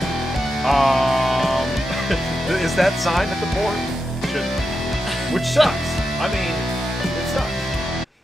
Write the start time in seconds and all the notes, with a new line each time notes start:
Already playing: G5
0.01 E1 E2 B2 E3, snare, open hi-hat
0.35 D2 D3 A3 D4 F#5, kick, open hi-hat
0.71 B1 B2 F#3 B3, kick, open hi-hat
1.07 open hi-hat
1.21 F#5
1.40 E1 E2 B2 E3 D5, snare, open hi-hat
1.76 C2 C3 G3 C4 E5, kick, open hi-hat
2.12 E1 E2 B2 E3, kick, open hi-hat
2.47 E5, open hi-hat
2.65 snare
2.81 B1 B2 F#3 B3, snare, open hi-hat
3.17 E2 E3 B3 E4 G5, kick, open hi-hat
3.52 E1 E2 B2 E3, kick, open hi-hat
3.88 E1 E2 B2, open hi-hat
4.22 C2 C3 G3 C4 D5, snare, open hi-hat
4.57 E1 E2 B2 E3 E5, kick, open hi-hat
4.92 B1 B2 F#3 B3 E5, kick, open hi-hat
5.28 E1 E2 B2, open hi-hat
5.63 E1 E2 B2 E3, snare, open hi-hat
5.98 D2 D3 A3 D4, kick, open hi-hat
6.33 B1 B2 F#3 B3, kick, open hi-hat
6.69 open hi-hat
7.00 E2 D5, snare, open hi-hat
7.04 E1 B2 E3
7.36 C2 C3 G3 C4 E5, kick, open hi-hat
7.58 snare
7.73 E1 E2 B2 E3, kick, crash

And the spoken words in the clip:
Um, is that signed at the port? Should be. Which sucks. I mean, it sucks.